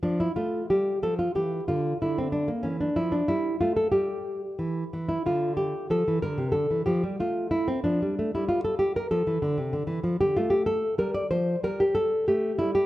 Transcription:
\new Staff \with { instrumentName = "Nylon-string guitar" } { \time 4/4 \key d \minor \tempo 4 = 93 << { d'16 e'16 f'8 g'8 a'16 f'16 g'8 f'8 e'16 c'16 d'16 bes16 | cis'16 d'16 e'16 d'16 e'8 f'16 a'16 g'4.~ g'16 e'16 | f'8 g'8 a'8 bes'8 a'8 g'8 f'8 e'16 c'16 | d'8. e'16 f'16 a'16 g'16 bes'16 a'4.~ a'16 g'16 |
\key f \major f'16 g'16 a'8 bes'16 d''16 c''8 bes'16 g'16 a'8 g'8 e'16 g'16 | } \\ { f8 a8 g8 f8 e8 d8 d4 | e8 f8 g8 a8 g4 e8 e8 | d4 f16 e16 d16 c16 d16 e16 f16 g16 a4 | f16 g16 a16 g4~ g16 f16 e16 d16 c16 d16 e16 f16 d16 |
a4 g8 f8 g4 a8 g8 | } >> }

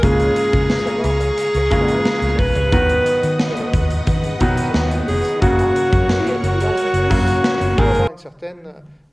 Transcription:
<<
  \new Staff \with { instrumentName = "String machine" } { \time 4/4 \key ges \major \tempo 4 = 89 <f'' aes'' bes'' des'''>1 | <ces'' ees'' ges'' ees'''>1 | <bes' des'' ges'' des'''>2.~ <bes' des'' ges'' des'''>8 <bes' ees'' aes'' ees'''>8 | }
  \new Staff \with { instrumentName = "Alto saxophone" } { \time 4/4 \key ges \major aes'4. aes'2 ces''8~ | ces''4. r2 aes'8 | ges'4. ges'2 bes'8 | }
  \new Staff \with { instrumentName = "Grand piano" } { \time 4/4 \key ges \major <des aes bes f'>2 r8 <des aes bes f'>4. | <ees ges ces' ges'>2 r8 <ees ges ces' ges'>4. | <des ges bes ges'>2 r8 <des ges bes ges'>4 <ees aes bes aes'>8 | }
  \new Staff \with { instrumentName = "Fingered electric bass" } { \clef bass \time 4/4 \key ges \major des,8 r16 des8 r16 des,8 r16 des,16 des8 r16 des,16 ces,16 des,16 | ees,8 r16 ees8 r16 ees,8 ees8 ces8 ees,8 f,,16 r16 | ges,,8 r16 ges,8 r16 ges,,8 r16 ges,,16 ges,8 r16 ges,,16 aes,,16 ges,,16 | }
  \new DrumStaff \with { instrumentName = "Drums" } \drummode { \time 4/4 <hh bd>16 hh16 hh16 <hh bd>16 sn16 hh16 hh16 hh16 hh16 hh16 <hh bd>16 hh16 sn16 hh16 <hho bd>16 hh16 | <hh bd>16 hh16 hh16 hh16 sn16 hh16 <hh bd>16 hh16 <hh bd>16 hh16 <hh bd>16 hh16 sn16 hh16 hho16 hh16 | <hh bd>16 hh16 hh16 <hh bd>16 sn16 hh16 hh16 hh16 hh16 hh16 <hh bd>16 hh16 sn16 hh16 <hho bd>16 hh16 | }
>>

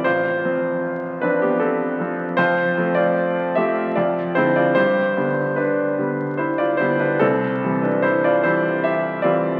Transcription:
<<
  \new Staff \with { instrumentName = "Grand piano" } { \time 3/4 \key c \major \tempo 4 = 76 <f' c''>4. <d' b'>16 <b g'>16 <c' a'>4 | <f' c''>8. <f' d''>8. <g' e''>8 <f' d''>8 <e' c''>16 <f' d''>16 | <g' c''>4 <d' b'>4 <e' c''>16 <f' d''>16 <e' c''>16 <d' b'>16 | <c' a'>8. <d' b'>16 <e' c''>16 <f' d''>16 <e' c''>8 <g' e''>8 <f' d''>8 | }
  \new Staff \with { instrumentName = "Grand piano" } { \clef bass \time 3/4 \key c \major a,,8 <f c'>4 <f c'>4 <f c'>8 | f,8 <f a c'>4 <f a c'>8 f,8 <d aes c'>8 | g,8 <d g b>4 <d g b>4 <d g b>8 | c,8 <e g c'>4 <e g c'>4 <e g c'>8 | }
>>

